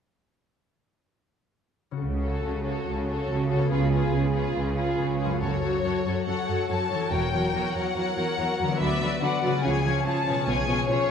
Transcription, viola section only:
2.22 2.64 F#4 soft
2.65 3.07 F#4 soft
3.08 3.49 F#4 soft
3.50 3.71 F#4 soft
3.70 3.90 F4 soft
3.91 4.33 F4 soft
4.34 4.75 F4 soft
4.76 5.19 F4 soft
5.21 5.42 F4 soft
5.42 5.63 F#3 soft
5.42 5.62 F#4 soft
5.64 5.84 F#3 soft
5.64 5.84 F#4 soft
5.85 6.06 F#3 soft
5.85 6.06 F#4 soft
6.08 6.28 F#3 soft
6.08 6.28 F#4 soft
6.30 6.49 F#3 soft
6.30 6.49 F#4 soft
6.50 6.70 F#3 soft
6.50 6.70 F#4 soft
6.71 6.91 F#3 soft
6.71 6.91 F#4 soft
6.92 7.12 F#3 soft
6.92 7.12 F#4 soft
7.13 7.32 F#3 soft
7.13 7.32 F#4 soft
7.33 7.54 F#3 soft
7.33 7.54 F#4 soft
7.55 7.74 F#3 soft
7.55 7.74 F#4 soft
7.75 7.95 F#3 soft
7.75 7.95 F#4 soft
7.96 8.16 F#3 soft
7.96 8.16 F#4 soft
8.17 8.37 F#3 soft
8.17 8.37 F#4 soft
8.38 8.59 F#3 soft
8.38 8.59 F#4 soft
8.60 8.79 F#3 soft
8.60 8.79 F#4 soft
8.80 9.00 F#3 soft
8.80 9.00 F#4 soft
9.01 9.21 F#3 soft
9.01 9.21 F#4 soft
9.22 9.42 F#3 soft
9.22 9.42 F#4 soft
9.43 9.63 F#3 soft
9.43 9.64 F#4 soft
9.64 9.82 F3 soft
9.64 9.83 C#4 soft
9.84 10.04 F3 soft
9.84 10.04 C#4 soft
10.05 10.25 F3 soft
10.05 10.25 C#4 soft
10.26 10.45 F3 soft
10.26 10.44 C#4 soft
10.46 10.67 F3 soft
10.46 10.67 C#4 soft
10.68 10.88 F3 soft
10.68 10.88 C#4 soft
10.89 11.09 F3 soft
10.89 11.09 C#4 soft

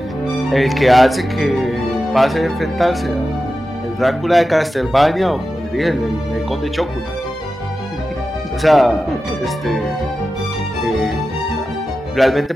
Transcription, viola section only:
0.07 0.59 C4 medium
0.07 0.59 D4 medium
0.62 1.17 C4 medium
0.62 1.16 D4 soft
1.18 1.73 A#3 medium
1.18 1.72 D4 medium
1.74 2.28 A3 medium
1.74 2.28 D4 medium
2.29 2.85 G3 medium
2.29 2.58 G4 medium
2.58 2.86 F4 soft
2.86 3.45 C4 soft
2.86 3.45 D#4 soft
3.45 4.44 A#3 soft
3.45 4.42 D4 soft
5.20 5.72 A4 soft
5.76 6.31 A#4 soft
6.32 6.86 A#4 soft
6.87 7.41 C5 medium
7.41 7.95 B4 medium
7.97 8.15 C5 medium
8.15 8.33 D5 medium
8.33 8.50 D#5 medium
8.51 9.05 D#5 medium
9.06 9.60 D5 medium
9.61 10.17 C5 medium
10.18 10.72 A#4 medium
10.73 11.30 A4 medium
11.30 11.85 G4 medium
11.86 12.45 A4 medium

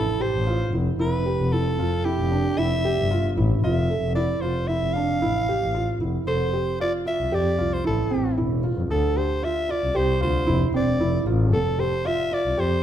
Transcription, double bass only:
0.00 0.18 A1 medium
0.34 0.69 A1 medium
0.73 0.97 F1 medium
1.00 1.23 F1 medium
1.39 1.63 F1 medium
1.78 2.02 F2 medium
2.18 2.54 F1 medium
2.58 2.81 F1 medium
2.98 3.21 G1 medium
3.37 3.61 A1 medium
3.64 3.99 F1 medium
4.03 4.38 F1 medium
4.42 4.66 F1 medium
4.82 5.06 F1 medium
5.21 5.45 A1 medium
5.62 5.97 A1 medium
6.01 6.25 F1 medium
6.28 6.51 F1 medium
7.20 7.31 C2 medium
7.33 7.44 F2 medium
7.59 7.71 C2 medium
7.85 8.09 A1 medium
8.12 8.23 A1 medium
8.38 8.73 E1 medium
8.77 8.89 F2 medium
8.90 9.14 D2 medium
9.83 9.94 C2 medium
9.96 10.07 C2 medium
10.22 10.34 D2 medium
10.48 10.72 F1 medium
10.74 11.02 E1 medium
11.00 11.24 F1 medium
11.26 11.55 A1 medium
11.53 11.77 F1 medium
12.45 12.57 C2 medium
12.58 12.70 F2 medium

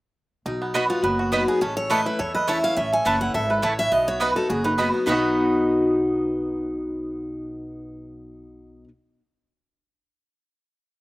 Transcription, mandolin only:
0.74 0.84 B3 medium
0.74 0.84 F#4 loud
0.74 0.84 D#5 medium
0.74 0.85 B5 medium
1.32 1.42 B3 medium
1.32 1.42 F#4 medium
1.32 1.42 D#5 loud
1.32 1.43 B5 medium
1.90 2.00 A3 medium
1.90 2.00 E4 medium
1.90 2.00 C#5 loud
1.90 2.00 A5 medium
2.47 2.57 A3 medium
2.47 2.58 E4 medium
2.47 2.58 C#5 medium
2.47 2.58 A5 loud
3.05 3.15 A3 medium
3.05 3.15 E4 loud
3.05 3.15 C#5 medium
3.05 3.16 A5 medium
3.62 3.72 A3 medium
3.62 3.73 E4 loud
3.62 3.73 C#5 medium
3.62 3.73 A5 medium
4.20 4.30 B3 medium
4.20 4.30 F#4 medium
4.20 4.30 D#5 loud
4.20 4.31 B5 medium
4.78 4.88 B3 medium
4.78 4.88 F#4 medium
4.78 4.88 D#5 medium
4.78 4.88 B5 medium
5.06 8.87 B3 medium
5.06 8.88 F#4 loud
5.06 8.89 D#5 loud
5.06 8.89 B5 medium

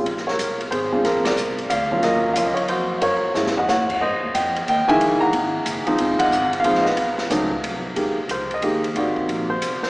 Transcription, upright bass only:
0.06 0.38 A#1 medium
0.39 0.71 C2 medium
0.71 1.03 G#1 medium
1.04 1.36 A#1 medium
1.36 1.69 C2 medium
1.70 2.02 D2 medium
2.03 2.35 D#2 medium
2.36 2.56 C#2 medium
2.57 muted upright bass stroke soft
2.68 3.01 F2 medium
3.01 3.21 F#2 medium
3.23 muted upright bass stroke soft
3.35 3.67 G#2 medium
3.68 3.88 A#2 medium
3.89 muted upright bass stroke soft
4.01 4.13 G#2 medium
4.13 4.22 G2 soft
4.23 4.33 D#2 medium
4.34 4.66 F2 medium
4.67 4.87 D#2 medium
4.88 muted upright bass stroke soft
5.00 5.20 A#1 medium
5.21 muted upright bass stroke soft
5.33 5.64 G#1 medium
5.65 5.85 F#1 medium
5.86 muted upright bass stroke soft
5.98 6.18 F1 medium
6.19 muted upright bass stroke soft
6.30 6.63 G#1 medium
6.64 6.96 A#1 medium
6.97 7.29 B1 medium
7.30 7.62 C#2 medium
7.63 7.95 C2 medium
7.96 8.16 F2 medium
8.17 muted upright bass stroke soft
8.29 8.61 C#2 medium
8.62 8.94 D#2 medium
8.95 9.27 G#1 medium
9.28 9.60 A#1 medium
9.61 9.81 C2 medium
9.82 muted upright bass stroke soft

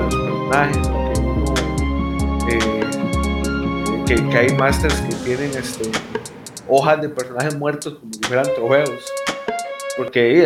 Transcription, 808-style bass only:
0.00 0.23 C2 loud
0.21 0.49 D#3 loud
0.48 0.72 C2 loud
0.74 0.84 D#2 loud
0.84 1.14 C2 loud
1.15 1.35 C2 loud
1.36 1.76 C2 loud
1.78 2.18 C#2 loud
2.19 2.69 C#2 loud
3.13 4.03 C#2 loud
4.07 4.17 C#2 loud
4.17 4.40 C#3 loud
4.38 4.48 G#2 loud
4.49 4.69 C#3 loud
4.69 4.79 C#2 loud
4.80 5.02 C#2 loud
5.01 5.11 C#3 loud

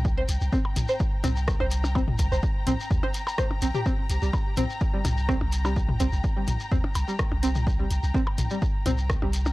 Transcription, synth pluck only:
0.17 0.23 C5 loud
0.52 0.58 C4 loud
0.89 0.94 C5 loud
1.24 1.30 C4 loud
1.60 1.66 C5 loud
1.95 2.01 C4 loud
2.32 2.37 C5 loud
2.67 2.73 C4 loud
3.03 3.08 C5 loud
3.38 3.47 C5 medium
3.62 3.68 C4 medium
3.75 3.80 G4 loud
3.86 3.92 C4 loud
4.22 4.30 G3 medium
4.57 4.63 C4 loud
4.93 5.01 G3 medium
5.29 5.34 C4 loud
5.65 5.73 G3 medium
6.00 6.06 C4 loud
6.37 6.44 G3 medium
6.72 6.77 C4 medium
7.08 7.16 G3 medium
7.43 7.49 C4 loud
7.79 7.87 G3 medium
8.14 8.20 C4 loud
8.51 8.59 G3 medium
8.86 8.92 C4 loud
9.22 9.30 G3 medium

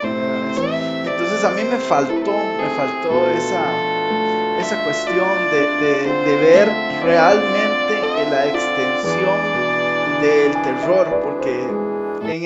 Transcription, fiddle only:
0.04 0.58 C5 medium
0.57 1.09 E5 medium
1.07 1.60 D5 medium
1.59 2.11 C5 medium
2.09 2.18 A4 medium
2.16 2.23 B4 medium
2.22 2.61 A4 medium
2.59 3.09 G#4 medium
3.11 4.64 A4 medium
4.62 5.08 E5 medium
5.07 6.04 D5 medium
6.06 6.57 C5 medium
6.55 6.94 E5 medium
6.94 7.03 E5 medium
7.02 8.05 D5 medium
8.04 8.56 E5 medium
8.54 9.04 D5 medium
9.05 11.08 D5 medium
12.22 12.32 A4 medium

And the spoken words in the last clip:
primera vez. Entonces a mí me faltó, me faltó esa, esa cuestión de, de, de ver realmente la extensión del terror, porque en